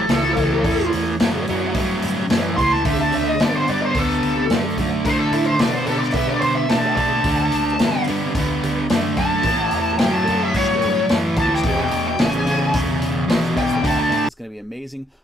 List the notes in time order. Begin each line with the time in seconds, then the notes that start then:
Already playing: A4
0.09 C#2 A2 E3, snare, open hi-hat
0.37 C#2 A2 E3, kick, open hi-hat
0.64 E2 A2 E3, kick, open hi-hat
0.93 E2, open hi-hat
1.20 F#2 A2 F#3, snare, open hi-hat
1.47 F#2 A2 F#3, open hi-hat
1.74 G2 A2 F#3, kick, open hi-hat
2.02 G2, open hi-hat
2.30 F#2 A2 E3, snare, open hi-hat
2.56 C#2 A2 E3 C6, kick, open hi-hat
2.72 A5
2.85 D2 D3 A3 E5, kick, open hi-hat
3.01 A5
3.12 D2 E5, open hi-hat
3.28 D#5
3.40 G2 D3 B3 D5, snare, open hi-hat
3.56 C5
3.68 G2 D3 B3 D5, open hi-hat
3.85 C5
3.95 D2 D3 B3, kick, open hi-hat
3.99 A4
4.22 D2, open hi-hat
4.50 F#2 D3 A3, snare, open hi-hat
4.77 F#2 D3 A3, kick, open hi-hat
5.05 A2 D3 A3 C5, kick, open hi-hat
5.19 A4
5.31 A2 E4, open hi-hat
5.46 C5
5.59 B2 D3 B3 D5, snare, open hi-hat
5.74 C5
5.86 B2 D3 B3 A4, open hi-hat
5.99 D5
6.12 B2 D3 B3 E5, kick, open hi-hat
6.27 D5
6.41 B2 C5, open hi-hat
6.55 E5
6.69 B2 D3 A3 A5, snare, open hi-hat
6.96 B2 D3 A3 A5, kick, open hi-hat
7.24 D2 D3 A3, kick, open hi-hat
7.52 D2, open hi-hat
7.79 G2 D3 B3, snare, open hi-hat
8.07 G2 D3 B3, open hi-hat
8.35 D2 D3 B3, kick, open hi-hat
8.63 D2, open hi-hat
8.90 F#2 D3 A3, snare, open hi-hat
9.17 F#2 D3 A3 A5, kick, open hi-hat
9.43 A1 A2 E3, kick, open hi-hat
9.71 E2, open hi-hat
9.99 F#2 A2 F#3 G5, snare, open hi-hat
10.13 A5
10.27 F#2 A2 F#3, open hi-hat
10.43 E5
10.54 G2 A2 F#3 C#5, kick, open hi-hat
10.82 G2, open hi-hat
11.09 F#2 A2 E3, snare, open hi-hat
11.36 D2 A2 E3 A5, kick, open hi-hat
11.55 G5
11.63 E1 E2 B2, kick, open hi-hat
11.68 G5
11.82 G5
11.91 E1 G5, open hi-hat
12.08 G5
12.19 A1 E2 C#3 G#5, snare, open hi-hat
12.45 A1 E2 C#3, open hi-hat
12.74 E1 E2 C#3, kick, open hi-hat
13.00 E1, open hi-hat
13.28 G#1 E2 B2, snare, open hi-hat
13.56 G#1 E2 B2 G5, kick, open hi-hat
13.73 G5
13.84 D2 D3 A3 A5, kick, open hi-hat
13.99 A5
14.12 A2 A5, open hi-hat
14.25 A5